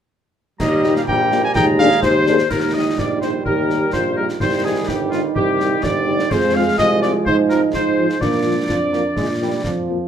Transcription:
0.60 tuba D#2, trombone section A#2 G3, woodwind section G4 A#5, cornet D#5, concert bass drum, snare, crash
0.84 french horn section A#3 D#4 G4, snare
0.96 cornet F5, snare
1.07 tuba A#1, woodwind section G4 A#5, cornet G5, concert bass drum
1.31 french horn section A#3 D#4 G4, snare
1.44 cornet G#5
1.55 tuba D#2, trombone section G#3, woodwind section G#4 A#5, cornet G5, concert bass drum, snare
1.79 french horn section A#3 D4 G#4, cornet F5, snare
1.91 snare
2.02 tuba D#2, woodwind section C5, cornet C5, concert bass drum, snare
2.26 french horn section A#3 D4 G#4, snare
2.38 snare
2.50 tuba D#2, trombone section D#3 G3, euphonium D#4, woodwind section A#4, cornet A#4, concert bass drum, snare, crash
2.74 french horn section G3 D#4 G4, woodwind section D#5, cornet D#5
2.97 tuba A#1, woodwind section D5, cornet D5, concert bass drum, snare
3.21 french horn section G3 D#4 G4, woodwind section C5, cornet C5, snare
3.45 tuba D#2, euphonium G4, woodwind section A#4, cornet A#4, concert bass drum
3.69 french horn section G3 D#4 G4, snare
3.93 tuba A#1, euphonium F4, cornet C5, woodwind section C5, concert bass drum, snare
4.17 french horn section G3 D#4 G4, woodwind section A#4, cornet A#4
4.29 snare
4.40 tuba C2, trombone section D#3 G3, euphonium D#4, woodwind section C5, cornet C5, concert bass drum, snare
4.64 french horn section G3 D#4 G4, woodwind section G#4, cornet G#4
4.88 tuba G1, woodwind section G4, cornet G4, concert bass drum, snare
5.11 french horn section G3 D#4 G4, woodwind section F4, cornet F4, snare
5.36 tuba C2, woodwind section G4, cornet G4, concert bass drum
5.60 french horn section G3 D#4 G4, snare
5.83 tuba G1, woodwind section D5, cornet D5, concert bass drum, snare
6.07 french horn section G3 D#4 G4
6.19 snare
6.31 tuba F2, trombone section F3 G#3, euphonium G#4, woodwind section C5, cornet C5, concert bass drum, snare, crash
6.55 french horn section G#3 C4 F4, woodwind section F5, cornet F5
6.78 tuba C2, euphonium F4, woodwind section D#5, cornet D#5, concert bass drum, snare
7.02 french horn section G#3 C4 F4, woodwind section D5, cornet D5, snare
7.26 tuba G#2, euphonium D#4, woodwind section C5, cornet C5, concert bass drum
7.50 french horn section F3 C4 F4, woodwind section A#4, cornet A#4, snare
7.73 tuba G#2, woodwind section C5, cornet C5, concert bass drum, snare
7.98 french horn section F3 C4 F4
8.10 snare
8.21 tuba A#2, trombone section F3 A#3, euphonium D4, woodwind section D5, cornet D5, concert bass drum, snare
8.45 french horn section F3 A#3 F4
8.69 tuba F2, trombone section F3, concert bass drum, snare
8.92 french horn section F3 A#3 F4, trombone section A#3, snare
9.16 tuba A#2, trombone section G#3, concert bass drum, snare
9.40 french horn section F3 A#3 F4, trombone section G3
9.64 tuba F2, trombone section F3, concert bass drum, snare
9.89 french horn section F3 A#3 F4

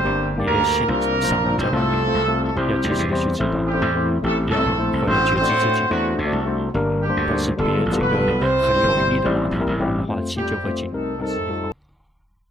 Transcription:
Already playing: horn section C4 G4 C5
0.04 slap bass G1, tine electric piano G2 A#3 D4 G4 D5
0.38 tine electric piano A#3 D4 G4 D5
0.47 slap bass D2, horn section A#3 D4 G4 A#4
0.59 tine electric piano A#3 D4 G4 D5
0.87 slap bass C2, tine electric piano C3 A#3 D4 F4 C5, horn section A#3 D4 F4 A#4
1.22 tine electric piano A#3 D4 F4 C5
1.30 slap bass A#1
1.44 tine electric piano A#3 D4 F4 C5
1.58 slap bass B1, horn section C4 C5
1.71 slap bass C2, tine electric piano C3 A3 C4 F4 C5, horn section A3 C4 F4 A4
2.07 tine electric piano A3 C4 F4 C5
2.15 slap bass C2
2.27 tine electric piano A3 C4 F4 A4
2.43 horn section A3 A4
2.56 slap bass C2, tine electric piano C3 G3 C4 E4 C5, horn section G3 C4 E4 G4
2.84 slap bass D2
2.90 tine electric piano G3 C4 E4 C5
2.98 slap bass E2
3.11 tine electric piano G3 C4 E4 C5
3.39 slap bass A1, tine electric piano A2 A3 C4 E4 C5
3.67 horn section G3 C4 E4 G4
3.74 tine electric piano A3 C4 E4 C5
3.82 slap bass E2
3.95 tine electric piano A3 C4 E4 C5
4.23 slap bass A1, tine electric piano A3 C4 E4 G4, horn section A3 C4 E4 A4
4.51 slap bass C2, horn section A3 C4 E4 A4
4.57 tine electric piano A3 C4 E4 C5
4.66 slap bass A#1
4.78 tine electric piano A3 C4 E4 C5
4.93 slap bass C2
5.06 slap bass A1, tine electric piano A2 A3 D4 F#4 C5, horn section C4 F#4 C5
5.35 horn section C4 F#4 C5
5.41 tine electric piano A3 D4 F#4 D5
5.49 slap bass A2
5.62 tine electric piano A3 D4 F#4 C5
5.90 slap bass E2, horn section F#3 C4 D4 F#4, tine electric piano A3 D4 F#4 C5
6.19 slap bass D2, horn section A3 C4 F#4 A4
6.25 tine electric piano A3 D4 F#4 D5
6.32 slap bass C2
6.46 tine electric piano A3 D4 F#4 C5
6.74 slap bass G1, tine electric piano G2 G3 A#3 D4 A#4
7.03 horn section G3 A#3 D4 G4
7.08 tine electric piano G3 A#3 D4 C5
7.17 slap bass D2
7.29 tine electric piano G3 A#3 D4 C5
7.58 slap bass G1, tine electric piano G2 G3 B3 F4 A4, horn section A3 D4 F4 A4
7.86 slap bass A1, horn section A3 A4
7.92 tine electric piano G3 B3 F4 A4
8.00 slap bass F1, horn section B3 D4 F4 B4
8.13 tine electric piano G3 B3 F4 A4
8.27 slap bass B1
8.40 slap bass C2, tine electric piano C3 G3 C4 E4 C5, horn section C4 E4 G4 C5
8.75 tine electric piano G3 C4 E4 C5
8.83 slap bass G1
8.96 tine electric piano G3 C4 E4 C5
9.24 slap bass A1, tine electric piano G3 C4 E4 D5
9.52 slap bass A#1
9.59 tine electric piano G3 C4 E4 A#4
9.67 slap bass A1
9.79 tine electric piano G3 C4 E4 G4
10.08 tine electric piano F2 A3 C4 F4 C5
10.35 horn section G3 C4 G4, tine electric piano A3 C4 F4 G4
10.64 tine electric piano A3 C4 F4 C5
10.92 tine electric piano C2 C3 G3 C4 D#4 A#4, horn section A3 D#4 A4
11.20 tine electric piano G3 C4 D#4 A#4, horn section A3 C4 D#4 A4
11.36 tine electric piano F2
11.49 tine electric piano G3 D#4 F4 A4

